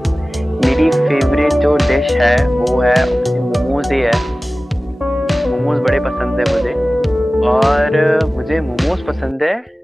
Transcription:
Already playing: string machine A3
0.05 analog synth bass D2, string machine E3 D4 F#4, synth pluck E3, kick, closed hi-hat
0.34 analog synth bass D2, synth pluck A3, closed hi-hat
0.63 analog synth bass D2, synth pluck D4, soft synth lead B4, kick, snare, closed hi-hat
0.92 analog synth bass D3, synth pluck F#4, closed hi-hat
1.07 soft synth lead D5
1.21 analog synth bass D2, synth pluck E5, kick, closed hi-hat
1.51 analog synth bass D2, synth pluck A5, closed hi-hat
1.80 analog synth bass D2, soft synth lead D5, synth pluck D6, kick, snare, closed hi-hat
2.09 analog synth bass D2, soft synth lead B4, closed hi-hat
2.38 analog synth bass B1, string machine D3 F#3 B3, synth pluck D3, kick, closed hi-hat
2.67 analog synth bass B1, synth pluck F#3, closed hi-hat
2.96 analog synth bass B1, synth pluck B3, kick, snare, closed hi-hat
3.25 analog synth bass B2, synth pluck F#4, closed hi-hat
3.54 analog synth bass B1, synth pluck D5, kick, closed hi-hat
3.84 analog synth bass B1, synth pluck F#5, closed hi-hat
4.13 analog synth bass B1, synth pluck B5, kick, snare, closed hi-hat
4.42 analog synth bass B1, open hi-hat
4.71 analog synth bass B1, string machine D3 F#3 B3 D4, kick
5.01 analog synth bass B1, soft synth lead C#5
5.29 analog synth bass B1, soft synth lead D5, kick, snare
5.44 soft synth lead B4
5.59 analog synth bass B2, soft synth lead B4
5.88 analog synth bass B1, soft synth lead D5, kick
6.17 analog synth bass B1
6.46 analog synth bass B1, soft synth lead C#5, kick, snare
6.60 soft synth lead B4
6.75 analog synth bass B1, soft synth lead B4
7.04 analog synth bass C#2, string machine G3 A3 E4, soft synth lead A4, kick
7.33 analog synth bass C#2, soft synth lead A4
7.62 analog synth bass C#2, kick, snare
7.92 analog synth bass C#3
8.21 analog synth bass C#2, kick
8.50 analog synth bass C#2
8.79 analog synth bass C#2, kick, snare
9.08 analog synth bass C#2

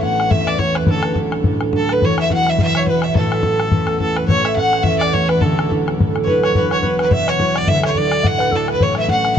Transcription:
Already playing: harp A1 A2 E4
0.02 harp A3 B3 C#4, fiddle F#5, flute F#5, bodhran
0.20 bodhran
0.31 harp E2, fiddle E5, flute E5, bodhran
0.47 fiddle D5, flute D5, bodhran
0.57 harp A3, fiddle C#5, flute C#5 D5, bodhran
0.61 harp B3 C#4
0.75 fiddle B4, flute B4, bodhran
0.81 bodhran
0.87 harp D1 D2, fiddle A4, bodhran
0.91 flute A4
1.03 flute B4, bodhran
1.16 harp F#3 D4 E4, bodhran
1.32 bodhran
1.44 harp A2, bodhran
1.61 bodhran
1.73 harp F#3 D4 E4, flute A4, fiddle A4, bodhran
1.89 flute B4, fiddle B4, bodhran
2.02 harp E1 E2, flute C#5, fiddle C#5, bodhran
2.18 flute E5, fiddle E5, bodhran
2.30 harp F#3 B3 E4, flute F#5, fiddle F#5, bodhran
2.47 flute E5, fiddle E5, bodhran
2.59 harp B2, flute E5, fiddle E5, bodhran
2.75 fiddle C#5, bodhran
2.79 flute C#5
2.87 harp F#3 B3 E4, fiddle B4, flute B4, bodhran
3.02 fiddle E5, flute E5, bodhran
3.09 bodhran
3.15 harp A1 A2, fiddle A4, flute A4, bodhran
3.32 bodhran
3.43 harp A3 C#4 E4, bodhran
3.60 bodhran
3.72 harp E2, bodhran
3.87 bodhran
4.00 harp A3 C#4 E4, fiddle A4, flute A4, bodhran
4.17 fiddle B4, flute B4, bodhran
4.22 bodhran
4.28 harp A1 A2, fiddle C#5, flute C#5, bodhran
4.45 fiddle E5, flute E5, bodhran
4.56 harp A3 B3 C#4, fiddle F#5, flute F#5, bodhran
4.73 bodhran
4.83 harp E2, fiddle E5, bodhran
4.88 flute E5
4.99 fiddle D5, flute D5, bodhran
5.13 harp A3 B3 C#4, fiddle C#5, flute C#5, bodhran
5.28 fiddle B4, flute B4, bodhran
5.36 bodhran
5.41 harp D1 D2, fiddle A4, flute A4, bodhran
5.59 bodhran
5.69 harp F#3 D4 E4, bodhran
5.88 bodhran
5.98 harp A2, bodhran
6.16 bodhran
6.24 harp F#3, flute B4, fiddle B4 C#5, bodhran
6.28 harp D4 E4
6.43 fiddle C#5, bodhran
6.49 bodhran
6.55 harp E1 E2, flute B4, fiddle B4, bodhran
6.71 fiddle C#5, bodhran
6.81 harp F#3 B3, flute B4, bodhran
6.85 harp E4, fiddle B4
6.99 flute B4, fiddle B4, bodhran
7.11 harp B2, fiddle E5, flute E5, bodhran
7.27 flute C#5, fiddle C#5, bodhran
7.40 harp F#3 B3 E4, bodhran
7.54 flute D5, fiddle D5, bodhran
7.62 bodhran
7.67 harp D1 D2, flute E5, fiddle E5, bodhran
7.83 fiddle C#5, bodhran
7.95 harp F#3 D4 E4, flute D5, fiddle D5, bodhran
8.12 bodhran
8.24 harp A2, flute F#5, fiddle F#5, bodhran
8.39 flute B4, bodhran
8.51 harp F#3 D4, flute A4, bodhran
8.55 harp E4, fiddle A4
8.68 flute B4, fiddle B4, bodhran
8.75 bodhran
8.80 harp A1 A2, flute C#5, fiddle C#5, bodhran
8.95 flute E5, bodhran
8.99 fiddle E5
9.06 harp A3 B3, flute F#5, bodhran
9.11 harp C#4, fiddle F#5
9.25 bodhran

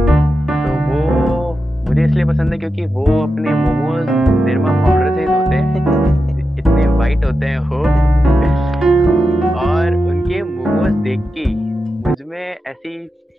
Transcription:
0.07 upright bass D2, grand piano D3 D4
0.48 grand piano D3 D4
0.67 upright bass C2
1.08 grand piano F#3 A3 A#3 C4
1.26 upright bass A#1
1.86 upright bass D2
2.47 upright bass G2
3.06 upright bass A2, grand piano D#3 D#4
3.46 grand piano D3 D4
3.66 upright bass A#2
4.08 grand piano C3 C4
4.26 upright bass G2, grand piano F3 A3 A#3 C4
4.67 grand piano D3 D4
4.85 upright bass E2, grand piano F#3 F#4
5.26 grand piano F#3 F#4, muted upright bass stroke
5.46 upright bass D2
5.86 grand piano E3 G3 A#3 C#4
6.05 upright bass C#2
6.65 upright bass A1, grand piano E3 G3 A#3 C#4
7.24 upright bass D2
7.84 upright bass B1, grand piano D3 D4
8.25 grand piano C#3 E3 F#3 A3 C#4
8.45 upright bass C#2
8.81 grand piano F4
8.86 grand piano F3
9.04 upright bass E2, grand piano E3 F#3 A3 D4
9.42 grand piano F#4
9.46 grand piano F#3
9.61 upright bass F2, grand piano F4
9.66 grand piano F3
10.25 upright bass F#2
10.65 grand piano D#3 G#3 A3 C#4
10.84 upright bass G#2
11.25 muted upright bass stroke
11.45 upright bass A2
12.05 upright bass A#2, grand piano D3 F3 C4 A4

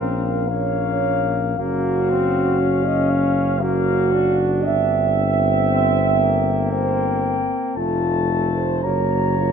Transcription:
Already playing: tuba A#1, trombone C4, euphonium C#4, french horn section A#4, flugelhorn F5
0.49 trombone A#3, euphonium C#4, french horn section C#5, flugelhorn F5
1.58 tuba F#1, trombone A#3, euphonium C#4, french horn section F#4, flugelhorn F5
2.10 trombone C4
2.60 trombone C#4
2.85 french horn section D#5
3.10 french horn section F5
3.60 trombone A#3, euphonium C#4, french horn section F#4, flugelhorn F5
4.12 trombone D4
4.63 tuba G1, euphonium C4, french horn section E5, flugelhorn G5
5.68 trombone C4
6.19 trombone A#3
6.71 euphonium C4, french horn section C5, flugelhorn G5
7.76 tuba F1, trombone A3, french horn section F4, euphonium F4, flugelhorn A5
8.30 french horn section A4
8.57 french horn section C5
8.83 tuba F#1, trombone A#3, euphonium F#4, french horn section C#5, flugelhorn A#5
9.38 trombone A#3, euphonium F4

